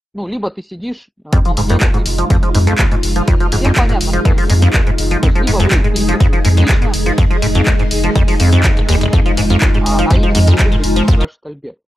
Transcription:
1.32 1.39 F2 loud
1.32 11.25 G#3 medium
1.32 11.25 D#4 medium
1.32 5.21 F4 medium
1.32 kick loud
1.32 closed hi-hat medium
1.45 1.52 F3 medium
1.45 closed hi-hat soft
1.57 1.74 F1 loud
1.57 1.61 G#2 medium
1.57 open hi-hat loud
1.70 1.76 F2 medium
1.70 closed hi-hat medium
1.81 1.88 D#2 medium
1.81 kick loud
1.81 clap loud
1.81 closed hi-hat soft
1.94 1.98 G#2 medium
1.94 closed hi-hat soft
2.06 2.23 F1 medium
2.06 open hi-hat loud
2.18 2.25 F3 medium
2.18 closed hi-hat medium
2.30 2.37 F2 loud
2.30 kick loud
2.30 closed hi-hat medium
2.43 2.49 F3 medium
2.43 closed hi-hat soft
2.54 2.72 F2 medium
2.54 2.59 G#2 medium
2.54 open hi-hat loud
2.67 2.74 F2 loud
2.67 closed hi-hat medium
2.78 2.86 D#2 medium
2.78 kick loud
2.78 clap loud
2.78 closed hi-hat medium
2.91 2.95 G#2 medium
2.91 closed hi-hat soft
3.03 3.20 F1 loud
3.03 open hi-hat medium
3.16 3.22 F3 medium
3.16 closed hi-hat medium
3.28 3.35 F2 loud
3.28 kick loud
3.28 closed hi-hat medium
3.40 3.47 F3 medium
3.40 closed hi-hat soft
3.52 3.69 F1 medium
3.52 3.56 G#2 medium
3.52 open hi-hat loud
3.65 3.71 F2 loud
3.65 closed hi-hat soft
3.76 3.83 D#2 medium
3.76 kick loud
3.76 clap loud
3.76 closed hi-hat soft
3.89 3.93 G#2 medium
3.89 closed hi-hat soft
4.01 4.18 F1 medium
4.01 open hi-hat loud
4.13 4.20 F3 medium
4.13 closed hi-hat soft
4.25 4.32 F2 loud
4.25 kick loud
4.25 closed hi-hat soft
4.38 4.44 F3 medium
4.38 open hi-hat medium
4.50 4.67 F2 loud
4.50 4.54 G#2 medium
4.50 open hi-hat loud
4.62 4.69 F2 loud
4.62 closed hi-hat medium
4.74 4.81 D#2 medium
4.74 kick loud
4.74 clap loud
4.74 closed hi-hat soft
4.87 4.90 G#2 medium
4.87 closed hi-hat soft
4.98 5.15 F1 loud
4.98 open hi-hat loud
5.11 5.17 F3 medium
5.11 closed hi-hat soft
5.23 5.30 F2 loud
5.23 9.12 G#4 medium
5.23 kick loud
5.23 closed hi-hat soft
5.35 5.42 F3 medium
5.35 closed hi-hat soft
5.47 5.64 F1 loud
5.47 5.51 G#2 medium
5.47 open hi-hat loud
5.60 5.66 F2 loud
5.60 closed hi-hat soft
5.71 5.78 D#2 medium
5.71 kick loud
5.71 clap loud
5.71 closed hi-hat soft
5.84 5.88 G#2 medium
5.84 closed hi-hat soft
5.96 6.13 F1 medium
5.96 open hi-hat loud
6.08 6.15 F3 medium
6.08 closed hi-hat soft
6.20 6.27 F2 loud
6.20 kick loud
6.20 closed hi-hat medium
6.33 6.39 F3 medium
6.33 closed hi-hat soft
6.45 6.62 F2 medium
6.45 6.49 G#2 medium
6.45 open hi-hat loud
6.57 6.64 F2 loud
6.57 closed hi-hat soft
6.69 6.76 D#2 medium
6.69 kick loud
6.69 clap loud
6.69 closed hi-hat soft
6.82 6.86 G#2 medium
6.82 closed hi-hat soft
6.94 7.11 F1 loud
6.94 open hi-hat loud
7.06 7.13 F3 medium
7.06 closed hi-hat soft
7.18 7.25 F2 loud
7.18 kick loud
7.18 closed hi-hat soft
7.30 7.37 F3 medium
7.30 closed hi-hat soft
7.42 7.59 F1 medium
7.42 7.46 G#2 medium
7.42 open hi-hat loud
7.55 7.61 F2 loud
7.55 closed hi-hat soft
7.66 7.74 D#2 medium
7.66 kick loud
7.66 clap loud
7.66 closed hi-hat soft
7.79 7.83 G#2 medium
7.79 closed hi-hat soft
7.91 8.08 F1 medium
7.91 open hi-hat loud
8.04 8.10 F3 medium
8.04 closed hi-hat soft
8.15 8.22 F2 loud
8.15 kick loud
8.15 closed hi-hat medium
8.28 8.34 F3 medium
8.28 open hi-hat medium
8.40 8.50 F2 medium
8.40 8.57 F2 medium
8.40 open hi-hat loud
8.52 8.62 F2 loud
8.52 closed hi-hat soft
8.64 kick loud
8.64 clap loud
8.64 closed hi-hat soft
8.77 8.81 F1 loud
8.77 closed hi-hat soft
8.89 9.06 F1 medium
8.89 8.96 D#2 loud
8.89 open hi-hat loud
9.01 9.08 F1 loud
9.01 closed hi-hat soft
9.13 9.20 F2 loud
9.13 11.25 F4 medium
9.13 kick loud
9.13 closed hi-hat soft
9.25 9.32 F3 medium
9.25 closed hi-hat soft
9.37 9.54 F1 medium
9.37 9.41 G#2 medium
9.37 open hi-hat medium
9.50 9.56 F2 loud
9.50 closed hi-hat soft
9.61 9.69 D#2 medium
9.61 kick loud
9.61 clap loud
9.61 closed hi-hat soft
9.74 9.78 G#2 medium
9.74 closed hi-hat soft
9.86 10.03 F1 medium
9.86 open hi-hat loud
9.99 10.05 F3 medium
9.99 closed hi-hat soft
10.10 10.17 F2 loud
10.10 kick loud
10.10 closed hi-hat soft
10.23 10.30 F3 medium
10.23 closed hi-hat soft
10.35 10.52 F2 medium
10.35 10.39 G#2 medium
10.35 open hi-hat loud
10.47 10.54 F2 loud
10.47 closed hi-hat medium
10.59 10.66 D#2 medium
10.59 kick loud
10.59 clap loud
10.59 closed hi-hat soft
10.72 10.76 G#2 medium
10.72 closed hi-hat soft
10.84 11.01 F1 loud
10.84 open hi-hat loud
10.96 11.03 F3 medium
10.96 closed hi-hat soft
11.08 11.15 F2 loud
11.08 kick loud
11.08 closed hi-hat medium
11.20 11.25 F3 medium
11.20 closed hi-hat soft

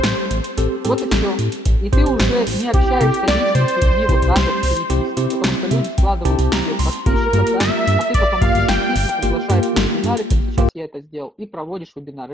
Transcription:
0.00 0.14 A1 loud
0.00 0.26 C4 medium
0.00 0.26 G4 medium
0.00 0.26 C5 medium
0.00 0.31 C5 loud
0.00 snare loud
0.00 closed hi-hat medium
0.31 0.41 A1 loud
0.31 closed hi-hat medium
0.44 closed hi-hat medium
0.58 0.68 A1 loud
0.58 0.74 C4 medium
0.58 0.74 G4 medium
0.58 0.74 A4 medium
0.58 closed hi-hat medium
0.85 0.95 A2 loud
0.85 1.50 C4 medium
0.85 1.50 G4 medium
0.85 1.50 A4 medium
0.85 closed hi-hat medium
0.98 closed hi-hat medium
1.11 1.22 A1 loud
1.11 snare loud
1.11 closed hi-hat medium
1.39 1.49 A2 medium
1.39 closed hi-hat medium
1.52 closed hi-hat medium
1.65 1.76 A1 loud
1.65 kick medium
1.65 closed hi-hat medium
1.93 2.03 A1 loud
1.93 2.42 C4 medium
1.93 2.42 G4 medium
1.93 2.42 C5 loud
1.93 kick medium
1.93 closed hi-hat medium
2.06 2.16 A1 medium
2.06 closed hi-hat soft
2.20 2.30 A1 loud
2.20 snare loud
2.20 closed hi-hat medium
2.47 2.57 A1 medium
2.47 open hi-hat medium
2.60 closed hi-hat medium
2.74 2.84 C2 loud
2.74 2.90 C4 medium
2.74 2.90 E4 medium
2.74 2.90 G4 medium
2.74 3.24 G4 loud
2.74 kick loud
2.74 closed hi-hat medium
3.01 3.11 C3 loud
3.01 3.67 C4 medium
3.01 3.67 E4 medium
3.01 3.67 A4 medium
3.01 closed hi-hat medium
3.14 closed hi-hat medium
3.28 3.38 C2 loud
3.28 3.53 D5 loud
3.28 snare loud
3.28 closed hi-hat medium
3.55 3.65 C3 medium
3.55 4.32 C5 loud
3.55 closed hi-hat medium
3.68 closed hi-hat soft
3.82 3.92 C2 loud
3.82 kick medium
3.82 closed hi-hat medium
4.09 4.19 C2 loud
4.09 4.58 C4 medium
4.09 4.58 E4 medium
4.09 4.58 G4 medium
4.09 kick medium
4.09 closed hi-hat medium
4.22 4.32 C2 loud
4.22 closed hi-hat soft
4.36 4.46 C2 loud
4.36 4.74 C5 medium
4.36 snare loud
4.36 closed hi-hat medium
4.63 4.73 C2 loud
4.63 open hi-hat medium
4.77 closed hi-hat medium
4.90 5.00 C2 loud
4.90 5.06 C4 medium
4.90 5.06 E4 medium
4.90 5.06 G4 medium
4.90 closed hi-hat medium
5.17 5.27 C3 loud
5.17 5.83 C4 medium
5.17 5.83 E4 medium
5.17 5.83 G4 medium
5.17 closed hi-hat medium
5.30 closed hi-hat medium
5.44 5.54 C2 loud
5.44 snare loud
5.44 closed hi-hat medium
5.71 5.81 C3 loud
5.71 5.96 E5 medium
5.71 closed hi-hat medium
5.84 closed hi-hat soft
5.98 6.08 C2 loud
5.98 6.23 G5 medium
5.98 kick medium
5.98 closed hi-hat medium
6.25 6.35 C2 medium
6.25 6.75 C4 medium
6.25 6.75 E4 medium
6.25 6.74 G4 loud
6.25 6.50 A5 medium
6.25 closed hi-hat medium
6.39 6.49 C2 loud
6.39 closed hi-hat soft
6.52 6.62 C2 loud
6.52 6.77 A#5 medium
6.52 snare loud
6.52 closed hi-hat medium
6.79 6.89 C2 loud
6.79 7.04 C6 medium
6.79 open hi-hat medium
6.93 closed hi-hat medium
7.06 7.16 G1 loud
7.06 7.23 A#3 medium
7.06 7.23 F4 medium
7.06 7.23 G4 medium
7.06 7.57 A#4 loud
7.06 kick loud
7.06 closed hi-hat medium
7.33 7.43 G2 loud
7.33 7.99 A#3 medium
7.33 7.99 F4 medium
7.33 7.99 G4 medium
7.33 closed hi-hat medium
7.47 closed hi-hat medium
7.60 7.70 G1 loud
7.60 8.11 E5 loud
7.60 snare loud
7.60 closed hi-hat medium
7.87 7.97 G2 loud
7.87 closed hi-hat medium
8.01 closed hi-hat medium
8.14 8.24 G1 loud
8.14 8.40 D5 loud
8.14 kick medium
8.14 closed hi-hat medium
8.41 8.51 G1 loud
8.41 8.91 A#3 medium
8.41 8.91 F4 medium
8.41 8.91 G4 medium
8.41 8.70 F5 loud
8.41 kick medium
8.41 closed hi-hat medium
8.55 8.65 G1 medium
8.55 closed hi-hat soft
8.68 8.78 G1 loud
8.68 9.22 G5 loud
8.68 snare loud
8.68 closed hi-hat medium
8.96 9.06 G1 loud
8.96 open hi-hat medium
9.09 closed hi-hat medium
9.23 9.33 G1 loud
9.23 9.39 A#3 medium
9.23 9.39 F4 medium
9.23 9.39 G4 medium
9.23 closed hi-hat medium
9.50 9.60 G2 medium
9.50 10.15 A#3 medium
9.50 10.15 F4 medium
9.50 10.15 G4 medium
9.50 closed hi-hat medium
9.63 closed hi-hat medium
9.76 9.87 G1 loud
9.76 snare loud
9.76 closed hi-hat medium
10.04 10.14 G2 loud
10.04 closed hi-hat medium
10.17 closed hi-hat medium
10.30 10.41 G1 loud
10.30 kick medium
10.30 closed hi-hat medium
10.58 10.68 G1 loud
10.58 10.69 A#3 medium
10.58 10.69 F4 medium
10.58 10.69 G4 loud
10.58 kick medium
10.58 closed hi-hat medium

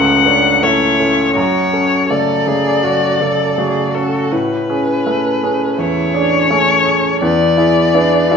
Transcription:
0.00 0.26 C#2 soft
0.00 1.35 F#2 medium
0.00 0.63 A3 soft
0.00 0.28 C#4 medium
0.00 0.64 C#4 soft
0.00 0.26 A4 soft
0.00 0.65 F#5 medium
0.26 0.64 D4 medium
0.26 0.59 A4 soft
0.26 0.59 C#5 soft
0.63 0.96 A3 soft
0.63 0.96 C#4 soft
0.63 1.36 E4 soft
0.63 0.96 A4 soft
0.63 1.35 C#5 medium
0.99 1.32 C#4 soft
0.99 1.33 A4 soft
1.35 1.71 F#2 soft
1.35 2.02 F#4 soft
1.35 2.11 C#5 medium
1.73 2.06 C#4 soft
1.73 2.06 A4 soft
2.10 2.44 C#3 soft
2.10 2.43 A3 soft
2.10 2.49 A4 soft
2.10 2.44 A4 soft
2.10 3.97 D5 medium
2.47 2.80 C#3 soft
2.47 2.81 A3 soft
2.47 2.85 G#4 soft
2.83 3.19 F#2 soft
2.83 3.22 F#4 soft
3.21 3.54 C#3 soft
3.21 3.59 A4 soft
3.21 3.54 A4 soft
3.58 3.91 C#3 soft
3.58 3.91 A3 soft
3.58 3.91 F#4 soft
3.58 3.94 G#4 soft
3.95 4.28 C#4 soft
3.95 4.31 F#4 soft
3.95 4.28 A4 soft
3.95 4.33 A4 soft
4.31 4.68 A2 soft
4.31 5.80 B4 medium
4.69 5.02 C#4 soft
4.69 5.02 G#4 soft
5.06 5.39 A3 soft
5.06 5.39 C#4 soft
5.06 5.40 G#4 soft
5.43 5.76 C#4 soft
5.43 5.76 G#4 soft
5.78 6.14 E2 soft
5.78 6.17 E4 soft
5.78 7.22 C#5 medium
6.14 6.51 D4 soft
6.14 6.47 G#4 soft
6.14 6.47 C#5 soft
6.50 6.83 A3 soft
6.50 7.24 C#4 medium
6.50 6.83 C#4 soft
6.50 6.83 G#4 soft
6.85 7.19 C#4 soft
6.85 7.19 G#4 soft
7.22 7.58 E2 soft
7.22 7.97 B3 medium
7.22 8.36 D5 medium
7.57 7.91 E4 soft
7.57 7.91 G#4 soft
7.95 8.28 B3 soft
7.95 8.33 D4 medium
7.95 8.28 E4 soft
7.95 8.28 G#4 soft
8.31 8.36 E4 soft
8.31 8.36 F#4 medium
8.31 8.36 G#4 soft

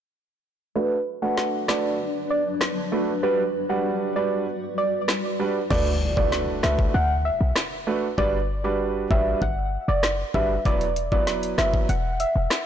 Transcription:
0.76 3.21 F#3 medium
0.76 0.94 A3 medium
0.76 0.94 D4 medium
0.76 3.21 D4 medium
0.76 0.94 F#4 medium
0.76 0.96 B4 loud
0.76 5.67 B4 medium
0.76 0.94 B4 loud
1.22 1.65 A3 medium
1.22 1.65 D4 medium
1.22 1.65 F#4 medium
1.22 1.65 B4 medium
1.22 1.42 F#5 medium
1.38 snare medium
1.68 1.97 A3 medium
1.68 1.97 D4 medium
1.68 1.97 F#4 medium
1.68 1.97 B4 medium
1.68 1.89 D5 medium
1.68 cross-stick medium
1.68 snare loud
2.31 2.41 D5 medium
2.61 cross-stick medium
2.61 snare loud
2.92 3.10 A3 medium
2.92 3.10 D4 medium
2.92 3.10 F#4 medium
2.92 3.10 B4 medium
3.23 3.41 G3 medium
3.23 5.68 G3 medium
3.23 3.41 D4 medium
3.23 5.68 F#4 medium
3.23 3.41 F#4 medium
3.23 3.43 B4 loud
3.23 3.41 B4 loud
3.69 4.12 G3 medium
3.69 4.12 D4 medium
3.69 4.12 F#4 medium
3.69 4.12 B4 medium
3.69 3.90 F#5 medium
4.16 4.44 G3 medium
4.16 4.44 D4 medium
4.16 4.45 F#4 medium
4.16 4.45 B4 medium
4.16 4.36 D5 medium
4.78 4.88 D5 medium
5.08 cross-stick medium
5.08 snare loud
5.39 5.58 G3 medium
5.39 5.58 D4 medium
5.39 5.58 F#4 medium
5.39 5.58 B4 medium
5.70 6.59 D2 loud
5.70 5.88 A3 medium
5.70 5.89 D4 medium
5.70 5.89 F#4 medium
5.70 5.89 B4 loud
5.70 5.81 D5 loud
5.70 kick loud
5.70 crash medium
5.70 impact medium
6.17 6.60 A3 medium
6.17 6.60 D4 medium
6.17 6.60 F#4 medium
6.17 6.60 B4 medium
6.17 6.27 D5 medium
6.17 kick medium
6.32 snare medium
6.63 6.87 C#2 medium
6.63 6.92 A3 medium
6.63 6.92 D4 medium
6.63 6.92 F#4 medium
6.63 6.92 B4 medium
6.63 6.74 E5 medium
6.63 cross-stick medium
6.63 snare loud
6.79 kick medium
6.94 7.30 D2 loud
6.94 7.04 F#5 medium
7.25 7.35 E5 medium
7.41 7.53 B1 medium
7.56 cross-stick medium
7.56 snare loud
7.87 8.05 A3 medium
7.87 8.05 D4 medium
7.87 8.05 F#4 medium
7.87 8.05 B4 medium
8.18 9.07 G1 loud
8.18 8.36 G3 medium
8.18 8.36 D4 medium
8.18 8.36 F#4 medium
8.18 8.36 B4 loud
8.18 8.28 D5 loud
8.18 kick loud
8.64 9.07 G3 medium
8.64 9.07 D4 medium
8.64 9.07 F#4 medium
8.64 9.07 B4 medium
8.64 8.75 D5 medium
9.11 9.35 A1 medium
9.11 9.39 G3 medium
9.11 9.39 D4 medium
9.11 9.39 F#4 medium
9.11 9.39 B4 medium
9.11 9.21 E5 medium
9.11 kick medium
9.42 9.78 G1 loud
9.42 9.52 F#5 medium
9.42 kick medium
9.88 10.24 F#1 medium
9.88 9.98 D5 medium
10.03 cross-stick loud
10.03 snare loud
10.34 10.59 G1 loud
10.34 10.52 G3 medium
10.34 10.52 D4 medium
10.34 10.53 F#4 medium
10.34 10.53 B4 medium
10.34 10.45 E5 medium
10.34 kick medium
10.65 11.54 E1 loud
10.65 10.83 F#3 medium
10.65 10.83 B3 medium
10.65 10.84 E4 medium
10.65 10.84 B4 loud
10.65 10.76 D5 loud
10.65 kick loud
10.65 closed hi-hat medium
10.81 closed hi-hat medium
10.96 closed hi-hat medium
11.12 11.54 F#3 medium
11.12 11.55 B3 medium
11.12 11.55 E4 medium
11.12 11.55 B4 medium
11.12 11.22 D5 medium
11.12 kick medium
11.27 snare medium
11.27 closed hi-hat medium
11.43 closed hi-hat medium
11.58 11.82 F#1 medium
11.58 11.87 F#3 medium
11.58 11.87 B3 medium
11.58 11.87 E4 medium
11.58 11.87 B4 medium
11.58 11.68 E5 medium
11.58 cross-stick medium
11.58 snare loud
11.58 closed hi-hat medium
11.74 kick medium
11.89 12.25 E1 loud
11.89 11.99 F#5 medium
11.89 closed hi-hat medium
12.20 12.30 E5 medium
12.20 closed hi-hat medium
12.36 12.48 E1 medium
12.50 cross-stick medium
12.50 snare loud
12.50 closed hi-hat medium

